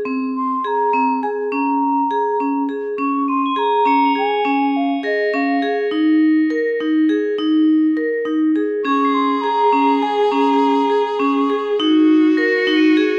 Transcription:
X:1
M:5/8
L:1/16
Q:1/4=102
K:Bbm
V:1 name="Crotales"
z8 z2 | z8 z2 | z2 e'' a'' b''2 d'' f'' a''2- | a''4 b'6- |
b' z8 z | z8 z2 | a' c''6- c'' z2 | z8 z2 |
z4 b' d'' e''4 |]
V:2 name="Flute"
z2 c'2 b4 a2 | b8 z2 | d'2 c'2 b4 a2- | a2 f2 e2 f3 z |
z8 z2 | z8 z2 | d'2 c'2 b4 a2 | b6 d'3 z |
z8 z2 |]
V:3 name="Viola"
z8 z2 | z8 z2 | z8 z2 | z8 z2 |
z8 z2 | z8 z2 | A8- A2- | A8- A2 |
G8- G2 |]
V:4 name="Vibraphone"
C4 A2 C2 A2 | D4 A2 D2 A2 | D4 A2 D2 A2 | D4 A2 D2 A2 |
E4 B2 E2 A2 | E4 B2 E2 A2 | D4 A2 D2 A2 | D4 A2 D2 A2 |
E4 B2 E2 A2 |]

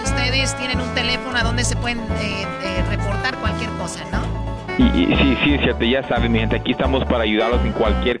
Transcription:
X:1
M:4/4
L:1/8
Q:"Swing" 1/4=177
K:Amix
V:1 name="Honky-tonk piano"
[cea] [cea] [cea] [cea] [cea] [cea] [cea] [cea] | [cea] [cea] [cea] [cea] [cea] [cea] [cea] [cea] | [cea] [ceg] [cea] [ceg] [cea] [cea] [cea] [cea] | [cea] [cea] [cea] [cea] [cea] [cea] [cea] [cea] |
[dfa] [dfb] [dfa] [dfa] [df=c'] [dfa] [dfa] [dfa] | [dfa] [dfa] [dfa] [dfa] [dfa] [dfa] [dfa] [df=c'] |]
V:2 name="Tenor saxophone"
C B, C2 A,4- | A,2 z2 A,2 =C E- | E A G E4 z | z3 F C E E2 |
z8 | z3 F =C E C2 |]
V:3 name="Steel-string acoustic guitar"
[A,,E,G,CE] [G,CE] [E,G,CE] [G,CE] [A,,E,G,CE] [G,CE] [E,G,CE] [G,CE] | [A,,E,G,CE] [G,CE] [E,G,CE] [G,CE] [A,,E,G,CE] [G,CE] [E,G,CE] [G,CE] | [A,,E,G,CE] [G,CE] [E,G,CE] [G,CE] [A,,E,G,CE] [G,CE] [E,G,CE] [G,CE] | [A,,E,G,CE] [G,CE] [E,G,CE] [G,CE] [A,,E,G,CE] [G,CE] [E,G,CE] [G,CE] |
[D,A,=CF] [A,CF] [D,A,CF] [A,CF] [D,A,CF] [A,CF] [D,A,CF] [A,CF] | [D,A,=CF] [A,CF] [D,A,CF] [A,CF] [D,A,CF] [A,CF] [D,A,CF] [A,CF] |]
V:4 name="Upright bass" clef=bass
A,,,3 z E,,3 z | A,,,3 z E,,3 z | A,,,3 z E,,3 z | A,,,3 z B,,, z C,, z |
D,,3 z A,,,3 z | D,,3 z =C,, z B,,, z |]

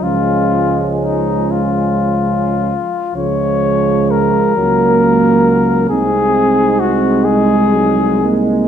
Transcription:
X:1
M:6/8
L:1/8
Q:3/8=41
K:Db
V:1 name="Flugelhorn"
F2 E F3 | d2 B4 | A2 G A2 z |]
V:2 name="French horn section"
D4- D z | A,3 B,3 | E6 |]
V:3 name="Euphonium" clef=bass
F,4- F, z | A,3 B,3 | C3 A, G, B, |]
V:4 name="Trombone section" clef=bass
A,4- A, z | F,3 G,3 | A,6 |]
V:5 name="Tuba" clef=bass
D,,4- D,, z | D,,3 D,,3 | C,,6 |]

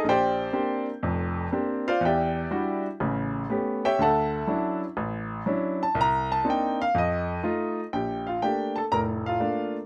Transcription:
X:1
M:4/4
L:1/16
Q:"Swing" 1/4=122
K:Bb
V:1 name="Grand piano"
[Gcdg]6 z8 [Fcdf]2 | [Gd=eg]6 z8 [G^ceg]2 | [A=e^fa]6 z8 a2 | b2 a2 g2 f2 e6- e z |
[Gg]2 [Ff]2 [Gg]2 [Aa]2 [Bb]2 [Ff]4 z2 |]
V:2 name="Grand piano"
B,,,4 [B,CDG]2 z2 [F,,,F,,]4 [B,CDG]2 z2 | =E,,4 [G,D=E^F]2 z2 [A,,,^C,]4 [A,=B,^CG]2 z2 | D,,4 [^F,^CD=E]2 z2 A,,,4 [F,CDE]2 z2 | C,,4 [B,CDE]2 z2 F,,4 [A,EF]2 z2 |
B,,,4 [A,B,D]2 z2 [F,,,A,,]4 [A,B,D]2 z2 |]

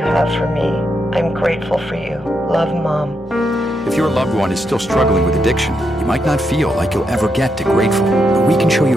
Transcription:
X:1
M:9/8
L:1/8
Q:3/8=40
K:Dphr
V:1 name="Grand piano"
B,,, [G,CDB]3 [G,CDB]3 [G,CDB]2 | D,, A,, F c d c A,, F A,, |]
V:2 name="Grand piano"
B6 B,3 | A,6 G, C2 |]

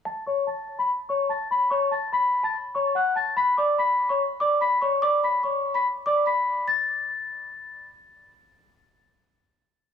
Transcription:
X:1
M:4/4
L:1/16
Q:1/4=145
K:F#m
V:1 name="Celesta"
[aa']2 [cc']2 [aa']3 [bb'] z2 [cc']2 [aa']2 [bb']2 | [cc']2 [aa']2 [bb']3 [aa'] z2 [cc']2 [ff']2 [aa']2 | [bb']2 [dd']2 [bb']3 [cc'] z2 [dd']2 [bb']2 [cc']2 | [dd']2 [bb']2 [cc']3 [bb'] z2 [dd']2 [bb']4 |
a'12 z4 | z16 |]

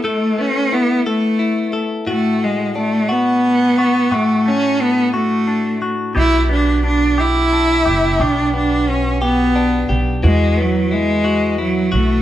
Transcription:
X:1
M:6/8
L:1/8
Q:3/8=59
K:Dlyd
V:1 name="Clean electric guitar"
[A,B,EA] B, E A E A | [A,,F]2 D F2 F | [A,,F] A, D F D F | [B,,=G] B, D G D G |
[B,,=G] B,2 G D G | [E,F] B, E F E F |]
V:2 name="Cello"
A, C B, A,2 z | A, G, A, B,3 | A, C B, A,2 z | E D D E3 |
D D C B,2 z | G, F, G,2 F, A, |]
V:3 name="Upright bass" clef=bass
z6 | z6 | z6 | B,,,4- B,,, F,,, |
B,,,4- B,,, B,,, | E,,4- E,, B,,, |]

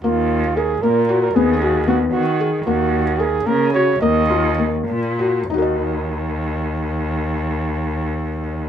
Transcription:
X:1
M:5/8
L:1/16
Q:1/4=108
K:Ebm
V:1 name="Flugelhorn"
F4 A2 B3 B | A4 G2 G3 z | G4 A2 B2 d2 | e6 z4 |
z8 z2 | z8 z2 |]
V:2 name="Felt piano"
B,4 B2 B,2 G2 | C2 G2 C4 A2 | B,4 B2 B,2 G2 | B,2 F2 B,4 G2 |
[EGBe]8- [EGBe]2- | [EGBe]8- [EGBe]2 |]
V:3 name="Cello" clef=bass
E,,6 B,,4 | E,,6 E,4 | E,,6 D,4 | E,,6 B,,4 |
E,,8- E,,2- | E,,8- E,,2 |]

